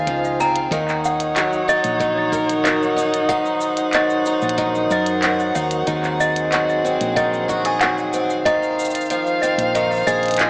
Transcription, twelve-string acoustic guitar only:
0.00 0.71 D#3 medium
0.00 0.39 C4 medium
0.00 0.78 G#4 medium
0.07 0.78 F3 medium
0.40 0.78 C4 medium
0.72 2.00 D#3 medium
1.36 2.64 F#3 medium
1.68 2.96 D#4 medium
2.00 3.29 D#3 medium
2.33 4.90 A#4 medium
2.65 3.94 F#3 medium
2.97 4.26 D#4 medium
3.29 4.58 D#3 medium
3.94 5.23 F#3 medium
4.27 5.55 D#4 medium
4.58 5.86 D#3 medium
4.91 5.94 A#4 medium
5.23 6.52 F#3 medium
5.55 6.84 D#4 medium
5.87 7.15 D#3 medium
6.53 7.80 F#3 medium
6.85 8.13 C4 medium
7.16 8.45 D#3 medium
7.49 7.65 F#4 medium
7.65 8.52 G#4 medium
7.81 8.52 F#3 medium
8.14 9.42 C4 medium
8.46 9.74 D#3 medium
9.10 10.39 F3 medium
9.43 10.50 C4 medium
9.75 10.50 D#3 medium
10.07 10.50 G#4 medium
10.40 10.50 F3 medium

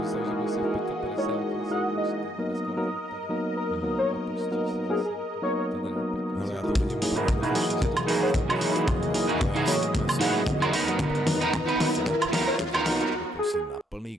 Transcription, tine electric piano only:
0.00 0.22 G#3 medium
0.00 0.22 D#4 medium
0.00 0.23 E4 medium
0.00 0.23 F#4 medium
0.00 0.23 A#4 medium
0.26 0.62 G#3 medium
0.26 0.62 D#4 medium
0.26 0.62 E4 medium
0.26 0.62 F#4 medium
0.26 0.62 A#4 medium
0.64 0.75 G#3 medium
0.64 0.75 D#4 medium
0.64 0.75 E4 medium
0.64 0.75 F#4 medium
0.64 0.75 A#4 medium
1.17 1.68 G#3 medium
1.17 1.68 D#4 medium
1.17 1.68 E4 medium
1.17 1.68 F#4 medium
1.17 1.68 A#4 medium
1.70 2.22 G#3 medium
1.70 2.23 D#4 medium
1.70 2.23 E4 medium
1.70 2.23 F#4 medium
1.70 2.23 A#4 medium
2.38 2.74 F#3 medium
2.38 2.74 A#3 medium
2.38 2.74 B3 medium
2.38 2.75 D#4 medium
2.38 2.75 A#4 medium
2.77 2.88 F#3 medium
2.77 2.88 A#3 medium
2.77 2.88 B3 medium
2.77 2.88 D#4 medium
2.77 2.88 A#4 medium
3.29 3.80 F#3 medium
3.29 3.80 A#3 medium
3.29 3.81 B3 medium
3.29 3.81 D#4 medium
3.29 3.81 A#4 medium
3.82 4.47 F#3 medium
3.82 4.47 A#3 medium
3.82 4.48 B3 medium
3.82 4.48 D#4 medium
3.82 4.48 A#4 medium
4.51 4.87 F#3 medium
4.51 4.87 A#3 medium
4.51 4.87 B3 medium
4.51 4.87 D#4 medium
4.51 4.87 A#4 medium
4.89 5.00 F#3 medium
4.89 5.00 A#3 medium
4.89 5.00 B3 medium
4.89 5.00 D#4 medium
4.89 5.00 A#4 medium
5.42 5.93 F#3 medium
5.42 5.93 A#3 medium
5.42 5.93 B3 medium
5.42 5.93 D#4 medium
5.42 5.93 A#4 medium
5.95 6.47 F#3 medium
5.95 6.47 A#3 medium
5.95 6.48 B3 medium
5.95 6.48 D#4 medium
5.95 6.48 A#4 medium
6.63 6.99 G#3 medium
6.63 6.99 D#4 medium
6.63 6.99 E4 medium
6.63 6.99 F#4 medium
6.63 6.99 A#4 medium
7.02 7.12 F#3 medium
7.02 7.12 A#3 medium
7.02 7.13 D#4 medium
7.02 7.13 E4 medium
7.02 7.13 G#4 medium
7.54 8.06 E3 medium
7.54 8.05 F#3 medium
7.54 8.05 A#3 medium
7.54 8.06 G#4 medium
7.54 8.05 D#5 medium
8.08 8.73 E3 medium
8.08 8.72 F#3 medium
8.08 8.72 A#3 medium
8.08 8.73 G#4 medium
8.08 8.73 D#5 medium
8.76 9.12 E3 medium
8.76 9.11 F#3 medium
8.76 9.11 A#3 medium
8.76 9.12 G#4 medium
8.76 9.12 D#5 medium
9.14 9.25 F#3 medium
9.14 9.25 A#3 medium
9.14 9.25 D#4 medium
9.14 9.25 E4 medium
9.14 9.25 G#4 medium
9.67 10.18 E3 medium
9.67 10.18 F#3 medium
9.67 10.18 A#3 medium
9.67 10.18 G#4 medium
9.67 10.18 D#5 medium
10.20 10.72 E3 medium
10.20 10.72 F#3 medium
10.20 10.72 A#3 medium
10.20 10.73 G#4 medium
10.20 10.72 D#5 medium
10.88 11.00 F#3 medium
10.88 11.00 A#3 medium
10.88 11.00 B3 medium
10.88 11.01 D#4 medium
10.88 11.01 A#4 medium
11.26 11.37 F#3 medium
11.26 11.37 A#3 medium
11.26 11.37 B3 medium
11.26 11.37 D#4 medium
11.26 11.37 A#4 medium
11.79 12.04 F#3 medium
11.79 12.04 A#3 medium
11.79 12.04 B3 medium
11.79 12.05 D#4 medium
11.79 12.05 A#4 medium
12.32 12.43 F#3 medium
12.32 12.43 A#3 medium
12.32 12.43 B3 medium
12.32 12.44 D#4 medium
12.32 12.44 A#4 loud
12.85 13.10 F#3 medium
12.85 13.11 A#3 medium
12.85 13.11 B3 medium
12.85 13.11 D#4 medium
12.85 13.11 A#4 medium

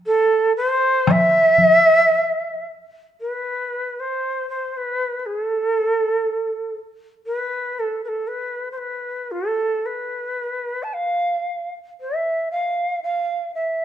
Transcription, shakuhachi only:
0.06 0.53 A4 medium
0.57 1.13 C5 medium
1.11 2.67 E5 loud
3.21 4.02 B4 medium
4.00 4.49 C5 medium
4.50 4.78 C5 medium
4.77 5.19 B4 medium
5.19 5.27 B4 soft
5.26 5.42 G#4 medium
5.42 6.76 A4 medium
7.26 7.81 B4 medium
7.79 8.04 A4 medium
8.04 8.29 A4 medium
8.04 8.09 B4 medium
8.28 8.71 B4 medium
8.72 8.79 C5 soft
8.78 9.33 B4 medium
9.31 9.87 A4 medium
9.86 10.85 B4 medium
10.83 10.95 A5 soft
10.94 11.72 F5 medium
12.01 12.49 E5 medium
12.51 13.00 F5 medium
13.03 13.52 F5 medium
13.55 13.84 E5 medium

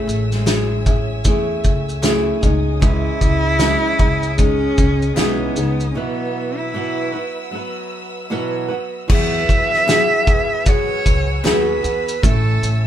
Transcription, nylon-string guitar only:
0.00 0.46 A3 medium
0.00 0.45 C#4 medium
0.00 0.46 E4 medium
0.00 0.47 G#4 medium
0.45 0.86 C#4 medium
0.45 0.86 E4 medium
0.45 0.84 G#4 medium
0.85 1.24 C#4 soft
0.85 1.24 E4 soft
0.85 1.25 G#4 medium
1.24 2.01 A3 medium
1.24 2.03 C#4 medium
1.24 2.03 E4 medium
1.24 2.04 G#4 medium
2.02 2.42 A3 medium
2.02 2.42 C#4 loud
2.02 2.42 E4 loud
2.02 2.40 G#4 loud
2.41 2.80 G#3 medium
2.41 2.81 C#4 medium
2.41 2.82 D#4 medium
2.41 2.80 G#4 medium
2.80 3.58 C#3 medium
2.80 3.60 E3 medium
2.80 3.59 G#3 medium
2.80 3.60 C#4 medium
2.80 3.61 G#4 medium
3.59 3.99 C#3 medium
3.59 4.00 E3 medium
3.59 4.00 G#3 medium
3.59 4.00 C#4 medium
3.59 3.97 G#4 medium
3.98 4.36 G#3 medium
3.98 4.37 C#4 medium
3.98 4.39 G#4 medium
4.37 5.16 G#3 medium
4.37 5.17 C#4 medium
4.37 5.17 D#4 medium
4.37 5.18 G#4 medium
5.16 5.56 C#3 medium
5.16 5.57 E3 medium
5.16 5.57 G#3 medium
5.16 5.57 C#4 medium
5.16 5.56 D#4 medium
5.16 5.55 G#4 medium
5.57 5.95 G#3 soft
5.57 5.95 C#4 medium
5.57 5.96 D#4 medium
5.57 5.96 G#4 medium
5.95 6.73 B2 medium
5.95 6.74 E3 medium
5.95 6.74 F#3 medium
5.95 6.75 B3 medium
5.95 6.76 F#4 medium
5.95 6.75 B4 medium
6.74 7.14 B2 medium
6.74 7.14 E3 medium
6.74 7.14 F#3 medium
6.74 7.14 B3 medium
6.74 7.12 F#4 medium
6.74 7.11 B4 medium
7.12 7.50 F#3 soft
7.12 7.51 B3 medium
7.12 7.52 F#4 medium
7.12 7.52 B4 medium
7.51 8.30 F#3 medium
7.51 8.31 B3 medium
7.51 8.31 F#4 medium
7.55 8.32 B4 medium
8.30 8.70 B2 loud
8.30 8.70 E3 medium
8.30 8.70 F#3 loud
8.30 8.70 B3 medium
8.30 8.68 F#4 loud
8.30 8.67 B4 loud
8.68 9.07 F#3 soft
8.68 9.08 B3 medium
8.68 9.08 F#4 medium
8.68 9.09 B4 medium
9.08 9.86 E3 medium
9.08 9.86 F#3 medium
9.08 9.86 B3 medium
9.08 9.87 F#4 medium
9.08 9.88 G#4 medium
9.87 10.27 E3 medium
9.87 10.27 F#3 medium
9.87 10.27 B3 medium
9.87 10.27 F#4 medium
9.87 10.25 G#4 medium
10.26 10.65 B3 medium
10.26 10.66 F#4 medium
10.26 10.66 G#4 medium
10.64 11.43 F#3 medium
10.64 11.43 B3 medium
10.64 11.43 F#4 medium
10.64 11.45 G#4 medium
11.44 11.84 F#3 medium
11.44 11.84 B3 medium
11.44 11.84 F#4 loud
11.44 11.81 G#4 loud
11.82 12.23 B3 soft
11.82 12.23 F#4 soft
11.82 12.23 G#4 medium
12.22 12.86 A3 medium
12.22 12.86 C#4 medium
12.22 12.86 E4 medium

